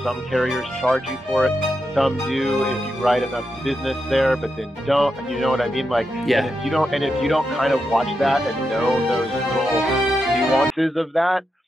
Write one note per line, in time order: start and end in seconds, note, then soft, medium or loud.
0.00 0.11 G4 medium
0.00 0.12 D#5 soft
0.00 0.11 A#5 medium
0.00 0.11 D#6 soft
0.12 0.59 F1 medium
0.12 0.59 F2 medium
0.12 0.30 A#4 medium
0.30 0.49 C5 medium
0.49 0.68 D5 medium
0.49 0.59 G#5 medium
0.49 0.59 A#5 medium
0.49 0.58 D6 medium
0.67 1.15 F1 medium
0.67 1.15 F2 medium
0.67 0.86 F5 medium
0.87 0.94 G5 medium
1.05 1.13 D5 medium
1.05 1.15 G#5 medium
1.05 1.15 A#5 medium
1.05 1.15 D6 soft
1.24 1.72 G1 medium
1.24 1.72 G2 medium
1.24 1.61 D#5 medium
1.62 1.70 D#5 medium
1.62 1.71 G5 medium
1.62 1.71 A#5 medium
1.62 1.71 D#6 medium
1.81 2.29 G1 medium
1.81 2.29 G2 medium
1.81 2.37 A#4 medium
2.19 2.28 G5 medium
2.19 2.28 A#5 medium
2.19 2.28 D#6 medium
2.38 2.92 G#1 medium
2.38 2.92 G#2 medium
2.38 2.76 C5 medium
2.38 2.93 F5 medium
2.38 2.93 G#5 medium
2.38 2.92 D#6 medium
2.77 2.96 G#4 medium
2.96 3.55 A#1 medium
2.96 3.55 A#2 medium
2.96 3.35 G4 medium
2.96 3.55 F5 medium
2.96 3.55 G#5 medium
2.96 3.56 D6 medium
3.36 3.56 F4 medium
3.56 4.57 D#2 medium
3.56 4.57 D#3 medium
3.56 4.57 D#4 medium
3.56 4.57 D#5 medium
3.56 4.57 G5 medium
3.56 4.57 D#6 soft
4.76 4.95 A#1 medium
4.76 4.85 A#3 medium
4.76 4.84 A#4 medium
4.76 4.85 A#4 medium
4.95 5.16 G#1 medium
4.95 5.04 G#3 medium
4.95 5.16 G#3 medium
4.95 5.03 G#4 medium
4.95 5.15 G#4 medium
5.15 5.20 A#1 medium
5.15 5.25 A#3 medium
5.15 5.26 A#3 medium
5.15 5.19 A#4 medium
5.24 5.35 C2 medium
5.24 5.35 C4 medium
5.24 5.35 C5 medium
5.34 5.64 A#1 medium
5.34 5.63 A#3 medium
5.34 5.63 A#4 medium
5.34 5.64 A#4 medium
5.63 5.73 G#1 medium
5.63 5.73 G#3 medium
5.63 5.74 G#3 medium
5.63 5.67 G#4 medium
5.63 5.74 G#4 medium
5.73 5.92 G1 medium
5.73 5.92 G3 medium
5.73 5.81 G4 medium
5.91 6.00 F1 medium
5.91 6.11 F3 medium
5.91 6.10 F4 medium
5.91 6.11 F4 medium
6.10 6.30 A#1 medium
6.10 6.30 A#3 medium
6.10 6.18 A#4 medium
6.10 6.29 A#4 medium
6.29 6.49 G#1 medium
6.29 6.49 G#3 medium
6.29 6.38 G#3 medium
6.29 6.48 G#4 medium
6.29 6.37 G#4 medium
6.48 6.87 G1 medium
6.48 6.86 G3 medium
6.48 6.86 G4 medium
6.48 6.85 G4 medium
6.86 7.05 F1 medium
6.86 7.05 F3 medium
6.86 7.06 F3 medium
6.86 7.05 F4 medium
7.05 7.13 D2 medium
7.05 7.24 D3 medium
7.05 7.24 C4 medium
7.05 7.58 G#4 medium
7.05 7.24 C5 loud
7.05 8.14 A#5 medium
7.24 7.32 D2 soft
7.24 7.32 D3 medium
7.24 7.43 A#3 medium
7.24 7.43 A#4 medium
7.43 7.50 D2 medium
7.43 7.51 F3 soft
7.43 7.52 C4 medium
7.43 7.52 C5 medium
7.52 7.62 D4 medium
7.52 7.62 D5 medium
7.61 7.69 D#2 medium
7.61 7.79 D#3 medium
7.61 7.89 C4 medium
7.61 9.30 G4 medium
7.61 7.89 C5 medium
7.80 7.88 D#2 medium
7.80 7.89 D#3 soft
7.90 7.94 A#3 medium
7.90 7.94 A#4 medium
7.99 8.07 D#2 medium
7.99 8.07 D#3 medium
7.99 8.18 G#3 medium
7.99 8.17 G#4 loud
8.18 8.26 G1 medium
8.18 8.36 D#3 medium
8.18 8.37 G3 medium
8.18 8.36 G4 loud
8.18 10.43 G5 medium
8.37 8.45 G1 medium
8.37 8.45 D#3 medium
8.37 8.55 D4 medium
8.37 8.56 D5 medium
8.55 8.63 G1 medium
8.55 8.64 D#3 medium
8.55 8.63 C4 medium
8.55 8.74 C5 medium
8.74 8.82 G1 medium
8.74 8.93 D#3 medium
8.74 9.11 A#3 medium
8.74 9.12 A#4 loud
8.93 9.01 G1 medium
8.93 9.02 D#3 medium
9.11 9.19 G1 medium
9.11 9.20 D#3 medium
9.11 9.30 G3 medium
9.11 9.19 G4 loud
9.30 9.38 C2 loud
9.30 9.48 C3 medium
9.30 9.68 C4 loud
9.30 10.70 G4 medium
9.30 9.67 C5 loud
9.49 9.57 C2 medium
9.49 9.58 C3 medium
9.68 9.76 C2 medium
9.68 9.76 D#3 medium
9.68 9.87 D#4 loud
9.68 9.87 D#5 loud
9.87 9.95 C2 medium
9.87 10.05 C3 loud
9.87 10.26 G4 loud
9.87 10.25 G5 loud
10.07 10.14 C2 medium
10.07 10.14 C3 medium
10.25 10.33 C2 medium
10.25 10.34 D#3 medium
10.25 10.45 F4 loud
10.25 10.44 F5 loud
10.44 10.53 D#2 loud
10.44 10.63 C3 medium
10.44 10.70 D#4 loud
10.44 10.51 D#5 loud
10.44 10.70 G5 medium
10.50 10.58 D5 loud
10.58 10.70 D#5 loud
10.64 10.70 D#2 medium
10.64 10.70 C3 medium